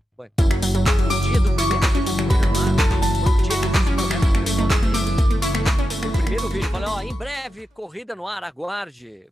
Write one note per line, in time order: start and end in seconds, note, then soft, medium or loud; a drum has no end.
0.38 2.28 F#1 medium
0.38 4.19 C#3 medium
0.38 8.02 E3 medium
0.38 4.19 F#3 medium
0.38 8.02 A3 medium
0.38 0.46 E4 loud
0.38 8.02 E4 medium
0.38 kick loud
0.38 closed hi-hat medium
0.38 tambourine soft
0.51 0.58 F#3 medium
0.51 finger snap medium
0.51 closed hi-hat soft
0.51 tambourine soft
0.62 0.70 F#3 medium
0.62 open hi-hat loud
0.62 tambourine medium
0.75 0.82 F#3 medium
0.75 closed hi-hat soft
0.75 tambourine soft
0.86 0.94 G#4 loud
0.86 0.97 E6 loud
0.86 kick loud
0.86 clap loud
0.86 closed hi-hat medium
0.86 tambourine medium
0.99 1.06 F#3 medium
0.99 closed hi-hat soft
0.99 tambourine soft
1.10 1.18 F#3 medium
1.10 1.60 D6 loud
1.10 open hi-hat medium
1.10 tambourine medium
1.23 closed hi-hat soft
1.23 tambourine soft
1.34 1.42 F#3 medium
1.34 kick loud
1.34 closed hi-hat medium
1.34 tambourine medium
1.46 1.54 F#3 medium
1.46 closed hi-hat soft
1.46 tambourine soft
1.58 1.66 E4 medium
1.58 2.32 C#6 loud
1.58 open hi-hat loud
1.58 tambourine loud
1.71 1.78 F#3 medium
1.71 finger snap medium
1.71 closed hi-hat soft
1.71 tambourine soft
1.82 1.90 F#3 medium
1.82 kick loud
1.82 clap loud
1.82 closed hi-hat medium
1.82 tambourine medium
1.95 2.02 C#4 loud
1.95 closed hi-hat soft
1.95 tambourine soft
2.06 2.14 F#3 medium
2.06 open hi-hat loud
2.06 tambourine medium
2.18 2.26 F#3 medium
2.18 finger snap medium
2.18 closed hi-hat soft
2.18 tambourine soft
2.30 4.20 F#1 medium
2.30 2.38 F#4 loud
2.30 2.80 B5 loud
2.30 kick loud
2.30 closed hi-hat medium
2.30 tambourine medium
2.43 2.50 F#3 medium
2.43 finger snap medium
2.43 closed hi-hat soft
2.43 tambourine soft
2.54 2.62 F#3 medium
2.54 open hi-hat loud
2.54 tambourine medium
2.67 2.74 F#3 medium
2.67 closed hi-hat soft
2.67 tambourine soft
2.78 2.86 A4 loud
2.78 3.01 A5 medium
2.78 kick loud
2.78 clap loud
2.78 closed hi-hat medium
2.78 tambourine medium
2.90 2.98 F#3 medium
2.90 kick medium
2.90 clap soft
2.90 closed hi-hat soft
2.90 tambourine soft
3.02 3.10 F#3 medium
3.02 3.27 A5 medium
3.02 open hi-hat medium
3.02 tambourine medium
3.15 closed hi-hat soft
3.15 tambourine soft
3.26 3.34 F#3 medium
3.26 3.49 B5 loud
3.26 kick loud
3.26 closed hi-hat medium
3.26 tambourine medium
3.39 3.46 F#3 medium
3.39 closed hi-hat soft
3.39 tambourine soft
3.50 3.58 F#4 medium
3.50 3.75 C#6 loud
3.50 open hi-hat loud
3.50 tambourine medium
3.63 3.70 F#3 medium
3.63 finger snap medium
3.63 closed hi-hat soft
3.63 tambourine soft
3.74 3.82 F#3 medium
3.74 3.99 D6 loud
3.74 kick loud
3.74 clap loud
3.74 closed hi-hat medium
3.74 tambourine medium
3.87 3.94 C#4 loud
3.87 closed hi-hat soft
3.87 tambourine soft
3.98 4.06 F#3 medium
3.98 4.72 C#6 loud
3.98 open hi-hat loud
3.98 tambourine medium
4.11 4.18 F#3 medium
4.11 finger snap medium
4.11 closed hi-hat soft
4.11 tambourine soft
4.22 6.12 F#1 medium
4.22 8.03 C#3 medium
4.22 8.03 B3 medium
4.22 4.30 E4 loud
4.22 kick loud
4.22 closed hi-hat medium
4.22 tambourine medium
4.35 4.42 A3 medium
4.35 finger snap medium
4.35 closed hi-hat soft
4.35 tambourine soft
4.46 4.54 A3 medium
4.46 open hi-hat loud
4.46 tambourine loud
4.58 4.66 A3 medium
4.58 closed hi-hat soft
4.58 tambourine soft
4.70 4.78 G#4 loud
4.70 4.95 E6 loud
4.70 kick loud
4.70 clap loud
4.70 closed hi-hat medium
4.70 tambourine medium
4.82 4.90 A3 medium
4.82 closed hi-hat soft
4.82 tambourine soft
4.94 5.02 A3 medium
4.94 5.44 D6 loud
4.94 open hi-hat loud
4.94 tambourine loud
5.07 closed hi-hat soft
5.07 tambourine soft
5.18 5.26 A3 medium
5.18 kick loud
5.18 closed hi-hat medium
5.18 tambourine medium
5.30 5.38 A3 medium
5.30 closed hi-hat soft
5.30 tambourine soft
5.42 5.50 E4 medium
5.42 6.10 C#6 loud
5.42 open hi-hat loud
5.42 tambourine loud
5.55 5.62 A3 medium
5.55 finger snap medium
5.55 closed hi-hat soft
5.55 tambourine soft
5.66 5.74 A3 medium
5.66 kick loud
5.66 clap loud
5.66 closed hi-hat medium
5.66 tambourine medium
5.79 5.86 C#4 medium
5.79 closed hi-hat soft
5.79 tambourine soft
5.90 5.98 A3 medium
5.90 open hi-hat loud
5.90 tambourine loud
6.03 6.10 A3 medium
6.03 finger snap medium
6.03 closed hi-hat soft
6.03 tambourine soft
6.14 8.04 F#1 medium
6.14 6.22 E4 loud
6.14 6.39 B5 loud
6.14 kick loud
6.14 closed hi-hat medium
6.14 tambourine medium
6.27 6.34 A3 medium
6.27 finger snap medium
6.27 closed hi-hat soft
6.27 tambourine soft
6.38 6.46 A3 medium
6.38 6.88 C#6 loud
6.38 open hi-hat loud
6.38 tambourine loud
6.51 6.58 A3 medium
6.51 closed hi-hat soft
6.51 tambourine soft
6.62 6.70 G#4 loud
6.62 kick loud
6.62 clap loud
6.62 closed hi-hat medium
6.62 tambourine medium
6.74 6.82 A3 medium
6.74 kick medium
6.74 clap soft
6.74 closed hi-hat soft
6.74 tambourine soft
6.86 6.94 A3 medium
6.86 7.11 B5 medium
6.86 open hi-hat medium
6.86 tambourine loud
6.99 closed hi-hat soft
6.99 tambourine soft
7.10 7.18 A3 medium
7.10 7.78 C#6 medium
7.10 kick loud
7.10 closed hi-hat medium
7.10 tambourine medium
7.22 7.30 A3 medium
7.22 closed hi-hat soft
7.22 tambourine soft
7.34 7.42 C#4 medium
7.34 open hi-hat loud
7.34 tambourine medium
7.47 7.54 A3 medium
7.47 finger snap medium
7.47 tambourine soft
7.58 7.66 A3 medium
7.58 kick loud
7.58 clap loud
7.58 closed hi-hat medium
7.58 tambourine soft
7.71 7.78 C#4 loud
7.71 closed hi-hat soft
7.71 tambourine soft
7.82 7.90 A3 medium
7.82 open hi-hat loud
7.82 tambourine loud
7.95 8.02 A3 medium
7.95 finger snap medium
7.95 closed hi-hat soft
7.95 tambourine soft